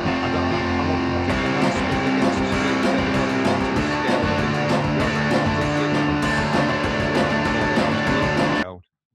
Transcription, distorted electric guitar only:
X:1
M:4/4
L:1/8
Q:1/4=195
K:Dmix
V:1 name="Distorted electric guitar"
[=F,A,C=F]3 [F,A,CF]4- [F,A,CF] | [C,E,G,CE]3 [C,E,G,CE]4- [C,E,G,CE] | [C,E,G,CE]3 [C,E,G,CE]4- [C,E,G,CE] | [D,A,DF]3 [D,A,DF]4- [D,A,DF] |
[D,A,DF]3 [D,A,DF]4- [D,A,DF] | [D,F,A,D]2 [D,F,A,D] [D,F,A,D] [D,F,A,D]2 [D,F,A,D] [D,F,A,D] | [D,F,A,D]2 [D,F,A,D] [D,F,A,D] [D,F,A,D]2 [D,F,A,D] [D,F,A,D] |]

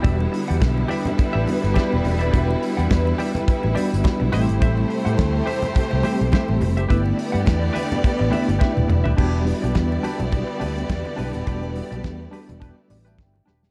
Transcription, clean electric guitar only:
X:1
M:4/4
L:1/16
Q:"Swing 16ths" 1/4=105
K:G
V:1 name="Clean electric guitar"
[Gde] z2 [Gdf] z2 [Gde] z2 [Gde] z2 [Gde] z2 [Gde] | [Gde] z2 [Gdf] z2 [Gde] z3 [Gde] z3 [Gce] z | [Gce] z2 [Gcf] z2 [Gce] z3 [Gce] z [Gce] z2 [Gce] | [GBe] z2 [GBf] z2 [GBe] z3 [GBe] z [GBe] z2 [GBe] |
[DGB]2 z [DGd] z2 [DGB] z3 [DGB] z3 [DGB] z | [DGB]2 z [DGd] z2 [DGB] z [DGB] z2 [DGB] z2 [DGB] z |]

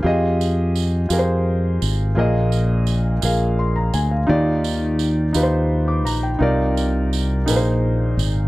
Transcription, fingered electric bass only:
X:1
M:6/8
L:1/8
Q:3/8=57
K:Eb
V:1 name="Fingered electric bass" clef=bass
F,,3 F,,2 A,,, | B,,,3 B,,,2 D,, | E,,3 E,,2 B,,, | C,,3 B,,,2 A,,, |]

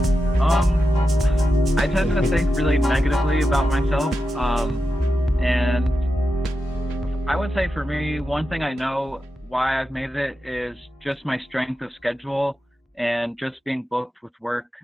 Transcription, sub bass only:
X:1
M:4/4
L:1/16
Q:"Swing 16ths" 1/4=103
K:Ebmix
V:1 name="Sub bass" clef=bass
E,,,2 B,,,8 B,,, E,,,3 E,,,2- | E,,,2 B,,,8 G,,, z3 E,,,2 | F,,,2 C,,8 C,, F,,,3 F,,,2- | F,,,2 C,,8 A,,, z3 F,,,2 |
E,,,2 B,,,8 B,,, E,,,3 E,,,2- | E,,,2 B,,,8 D,, E,,, D,, z3 |]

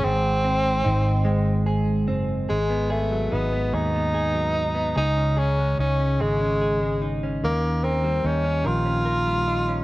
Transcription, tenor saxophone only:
X:1
M:6/8
L:1/8
Q:3/8=49
K:G#phr
V:1 name="Tenor saxophone"
^B,4 z2 | G, A, B, D3 | D C C G,2 z | ^A, ^B, C ^E3 |]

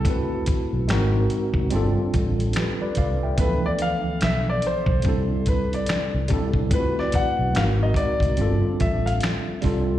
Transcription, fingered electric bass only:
X:1
M:4/4
L:1/16
Q:"Swing 16ths" 1/4=72
K:Ddor
V:1 name="Fingered electric bass" clef=bass
D,,2 z B,,, ^G,,,2 z ^B,,, =G,,, z A,,,2 z2 C,,2 | D,,3 z B,,,2 z B,,, C,,4 z C,, z C,, | D,,2 z B,,, ^G,,,2 z ^B,,, =G,,, z A,,,2 z2 C,,2 |]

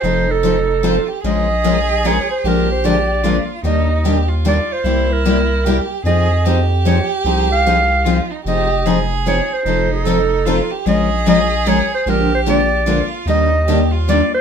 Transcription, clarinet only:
X:1
M:3/4
L:1/8
Q:"Swing" 1/4=150
K:Fm
V:1 name="Clarinet"
c =A4 z | e4 d c | B c =d3 z | e3 z =d c- |
c B4 z | e3 z d z | z f4 z | e3 z d c- |
c =A4 z | e2 e2 d c | B c =d3 z | e3 z =d c |]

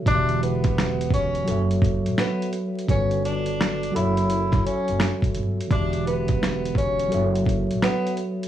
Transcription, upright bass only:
X:1
M:4/4
L:1/16
Q:"Swing 16ths" 1/4=85
K:Edor
V:1 name="Upright bass" clef=bass
E,,,8 F,,,3 A,,, z4 | G,,,6 F,,,4 z F,,, z2 G,,, z | E,,,8 F,,,3 A,,, z4 |]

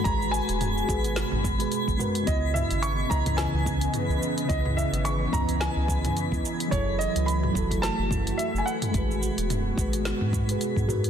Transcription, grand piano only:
X:1
M:4/4
L:1/16
Q:"Swing 16ths" 1/4=108
K:Dbmix
V:1 name="Grand piano"
b2 a6 z8 | e2 _f2 d'2 b2 a4 z4 | e2 _f2 d'2 b2 a4 z4 | d2 e2 c'4 =a4 _f3/2 _a/2 g2- |
g12 z4 |]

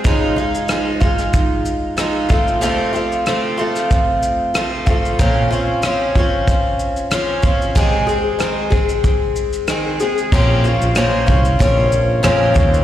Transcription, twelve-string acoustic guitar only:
X:1
M:4/4
L:1/8
Q:"Swing 16ths" 1/4=94
K:Bbm
V:1 name="Twelve-string acoustic guitar"
[D,F,A,EF] [A,EF] [F,A,EF] [A,EF]3 [F,A,EF] [F,=A,CF] | [F,,C,F,=A,CF] [F,A,CF] [F,A,CF] [F,A,CF]3 [F,A,CF] [F,A,CF] | [B,,F,CDF] [CDF] [F,CDF] [CDF]3 [F,CDF] [CDF] | [C,E,A,CA] [A,CA] [E,A,CA] [A,CA]3 [E,A,CA] [A,CA] |
[B,,F,CDF] [CDF] [B,,F,CDF] [CDF] [F,CDF]2 [B,,F,CDF] [CDF] |]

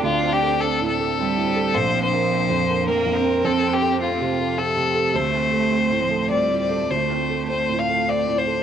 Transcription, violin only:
X:1
M:3/4
L:1/8
Q:1/4=105
K:Dphr
V:1 name="Violin"
F G A A3 | c c3 B2 | A G F2 A2 | c4 d d |
c2 c f d c |]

